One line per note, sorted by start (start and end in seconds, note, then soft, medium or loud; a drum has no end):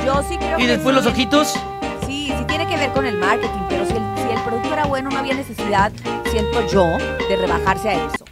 0.00 0.11 D2 medium
0.00 0.17 D#4 medium
0.14 0.54 C2 medium
0.14 0.63 G4 loud
0.14 kick loud
0.40 0.50 A#3 medium
0.40 0.50 D4 medium
0.40 0.54 D#4 medium
0.40 0.54 G4 medium
0.40 0.50 G4 medium
0.40 0.54 A#4 medium
0.40 0.54 D5 loud
0.40 closed hi-hat medium
0.61 1.01 D2 medium
0.61 0.89 D#4 loud
0.61 cross-stick loud
0.88 0.97 A#3 medium
0.88 1.08 D4 medium
0.88 0.98 D4 medium
0.88 1.01 D#4 medium
0.88 1.01 G4 medium
0.88 0.98 G4 medium
0.88 1.01 A#4 medium
0.88 1.01 D5 medium
0.88 open hi-hat medium
1.08 1.48 D#2 medium
1.08 2.25 G4 loud
1.08 kick loud
1.08 hi-hat pedal medium
1.35 1.44 A#3 medium
1.35 1.44 D4 medium
1.35 1.48 D#4 medium
1.35 1.48 G4 medium
1.35 1.45 G4 medium
1.35 1.49 A#4 medium
1.35 1.49 D5 loud
1.35 closed hi-hat medium
1.55 1.78 C2 medium
1.55 1.61 A#4 soft
1.55 1.61 D5 soft
1.55 cross-stick loud
1.82 1.99 A#1 medium
1.82 1.91 A#3 medium
1.82 1.92 D4 medium
1.82 1.95 D#4 medium
1.82 1.95 G4 medium
1.82 1.92 G4 medium
1.82 1.95 A#4 medium
1.82 1.95 D5 medium
1.82 closed hi-hat medium
2.02 2.25 C2 loud
2.02 kick loud
2.29 2.46 D2 medium
2.29 2.38 A#3 medium
2.29 2.39 D4 medium
2.29 2.42 D#4 medium
2.29 2.42 G4 medium
2.29 2.39 G4 medium
2.29 2.42 A#4 medium
2.29 2.43 D5 medium
2.29 closed hi-hat medium
2.49 2.89 G1 loud
2.49 2.97 G4 loud
2.49 cross-stick loud
2.75 2.85 A#3 medium
2.75 2.85 D4 medium
2.75 2.89 D#4 medium
2.75 2.89 G4 medium
2.75 2.86 G4 medium
2.75 2.89 A#4 medium
2.75 2.90 D5 loud
2.75 closed hi-hat loud
2.96 3.36 G#1 loud
2.96 3.45 G#4 loud
2.96 kick loud
3.22 3.32 C4 medium
3.22 3.36 D#4 medium
3.22 3.32 D#4 medium
3.22 3.36 G4 medium
3.22 3.33 G4 medium
3.22 3.36 G#4 medium
3.22 3.37 C5 loud
3.22 closed hi-hat loud
3.43 3.66 C2 loud
3.43 3.71 G4 loud
3.43 3.49 G#4 soft
3.43 3.49 C5 soft
3.43 cross-stick loud
3.70 3.88 A#1 medium
3.70 3.79 C4 medium
3.70 3.83 D#4 medium
3.70 3.80 D#4 medium
3.70 3.92 F4 loud
3.70 3.83 G4 medium
3.70 3.80 G4 loud
3.70 3.84 G#4 medium
3.70 3.84 C5 loud
3.70 closed hi-hat medium
3.90 4.30 G#1 loud
3.90 5.11 G4 loud
3.90 3.96 G#4 soft
3.90 3.96 C5 soft
3.90 kick loud
4.16 4.26 C4 medium
4.16 4.30 D#4 medium
4.16 4.26 D#4 medium
4.16 4.30 G4 medium
4.16 4.27 G4 medium
4.16 4.30 G#4 medium
4.16 4.31 C5 medium
4.16 closed hi-hat medium
4.36 4.78 G#1 loud
4.36 cross-stick loud
4.63 4.73 C4 medium
4.63 4.77 D#4 medium
4.63 4.74 D#4 medium
4.63 4.77 G4 medium
4.63 4.74 G4 medium
4.63 4.78 G#4 medium
4.63 4.78 C5 loud
4.63 closed hi-hat loud
4.84 5.24 A#1 medium
4.84 kick loud
5.10 5.20 A#3 medium
5.10 5.24 D4 medium
5.10 5.20 D4 medium
5.10 5.24 F4 medium
5.10 5.24 G#4 medium
5.10 5.21 G#4 loud
5.10 5.25 A#4 loud
5.10 closed hi-hat loud
5.31 5.55 G1 medium
5.31 cross-stick loud
5.58 5.76 G#1 medium
5.58 5.67 A#3 medium
5.58 5.71 D4 medium
5.58 5.68 D4 medium
5.58 5.72 F4 medium
5.58 5.72 G#4 medium
5.58 5.68 G#4 medium
5.58 5.72 A#4 loud
5.58 closed hi-hat loud
5.78 6.18 A#1 loud
5.78 kick loud
6.05 6.14 A#3 medium
6.05 6.18 D4 medium
6.05 6.15 D4 medium
6.05 6.19 F4 medium
6.05 6.19 G#4 medium
6.05 6.15 G#4 medium
6.05 6.19 A#4 loud
6.05 closed hi-hat medium
6.25 6.66 D2 medium
6.25 6.74 A#4 loud
6.25 cross-stick loud
6.52 6.62 A#3 medium
6.52 6.65 D4 medium
6.52 6.62 D4 medium
6.52 6.66 F4 medium
6.52 6.66 G#4 medium
6.52 6.62 G#4 medium
6.52 6.66 A#4 medium
6.52 closed hi-hat loud
6.72 7.20 D#2 medium
6.72 7.21 C5 loud
6.72 kick loud
6.99 7.09 A#3 medium
6.99 7.13 D4 medium
6.99 7.09 D4 medium
6.99 7.13 D#4 medium
6.99 7.13 G4 medium
6.99 7.09 G4 medium
6.99 7.13 A#4 medium
6.99 closed hi-hat loud
7.19 7.43 C2 medium
7.19 7.25 G4 soft
7.19 7.47 A#4 loud
7.19 cross-stick loud
7.46 7.64 D2 loud
7.46 7.55 A#3 medium
7.46 7.59 D4 medium
7.46 7.56 D4 medium
7.46 7.60 D#4 medium
7.46 7.60 G4 medium
7.46 7.56 G4 medium
7.46 7.67 G#4 loud
7.46 7.60 A#4 medium
7.46 closed hi-hat loud
7.66 8.07 C2 medium
7.66 8.16 G4 medium
7.66 7.73 G4 soft
7.66 7.73 A#4 soft
7.66 kick loud
7.93 8.03 A#3 medium
7.93 8.07 D4 medium
7.93 8.03 D4 medium
7.93 8.07 D#4 medium
7.93 8.07 G4 medium
7.93 8.04 G4 medium
7.93 8.07 A#4 loud
7.93 closed hi-hat medium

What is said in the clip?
Yo sí creo y que después sí los ojitos. Sí, sí tiene que ver con el marketing, pero si el, si el producto era bueno, no había necesidad, siento yo, de rebajarse a eso.